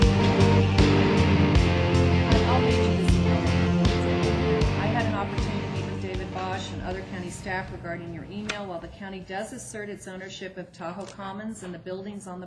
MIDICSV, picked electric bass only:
0, 0, Header, 1, 2, 480
1, 0, Start_track
1, 0, Key_signature, -2, "minor"
1, 0, Tempo, 767263
1, 968, Time_signature, 4, 2, 24, 8
1, 7474, End_track
2, 0, Start_track
2, 0, Title_t, "Picked electric bass"
2, 0, Program_c, 0, 34
2, 12, Note_on_c, 0, 31, 81
2, 181, Note_off_c, 0, 31, 0
2, 257, Note_on_c, 0, 31, 86
2, 424, Note_off_c, 0, 31, 0
2, 492, Note_on_c, 0, 31, 89
2, 660, Note_off_c, 0, 31, 0
2, 738, Note_on_c, 0, 41, 86
2, 903, Note_off_c, 0, 41, 0
2, 973, Note_on_c, 0, 29, 97
2, 1140, Note_off_c, 0, 29, 0
2, 1207, Note_on_c, 0, 29, 80
2, 1376, Note_off_c, 0, 29, 0
2, 1448, Note_on_c, 0, 29, 88
2, 1616, Note_off_c, 0, 29, 0
2, 1680, Note_on_c, 0, 29, 82
2, 1850, Note_off_c, 0, 29, 0
2, 1927, Note_on_c, 0, 29, 89
2, 2095, Note_off_c, 0, 29, 0
2, 2154, Note_on_c, 0, 29, 86
2, 2326, Note_off_c, 0, 29, 0
2, 2409, Note_on_c, 0, 29, 82
2, 2576, Note_off_c, 0, 29, 0
2, 2647, Note_on_c, 0, 39, 91
2, 2815, Note_off_c, 0, 39, 0
2, 2884, Note_on_c, 0, 31, 92
2, 3053, Note_off_c, 0, 31, 0
2, 3121, Note_on_c, 0, 31, 83
2, 3291, Note_off_c, 0, 31, 0
2, 3370, Note_on_c, 0, 31, 84
2, 3537, Note_off_c, 0, 31, 0
2, 3603, Note_on_c, 0, 31, 86
2, 3772, Note_off_c, 0, 31, 0
2, 3843, Note_on_c, 0, 31, 87
2, 4012, Note_off_c, 0, 31, 0
2, 4081, Note_on_c, 0, 31, 85
2, 4251, Note_off_c, 0, 31, 0
2, 4327, Note_on_c, 0, 31, 86
2, 4495, Note_off_c, 0, 31, 0
2, 4569, Note_on_c, 0, 41, 85
2, 4737, Note_off_c, 0, 41, 0
2, 4801, Note_on_c, 0, 31, 94
2, 4972, Note_off_c, 0, 31, 0
2, 5049, Note_on_c, 0, 31, 85
2, 5217, Note_off_c, 0, 31, 0
2, 5286, Note_on_c, 0, 31, 79
2, 5456, Note_off_c, 0, 31, 0
2, 5530, Note_on_c, 0, 31, 80
2, 5698, Note_off_c, 0, 31, 0
2, 5768, Note_on_c, 0, 31, 90
2, 5938, Note_off_c, 0, 31, 0
2, 6005, Note_on_c, 0, 31, 84
2, 6176, Note_off_c, 0, 31, 0
2, 6249, Note_on_c, 0, 31, 87
2, 6419, Note_off_c, 0, 31, 0
2, 6496, Note_on_c, 0, 29, 90
2, 6664, Note_off_c, 0, 29, 0
2, 7474, End_track
0, 0, End_of_file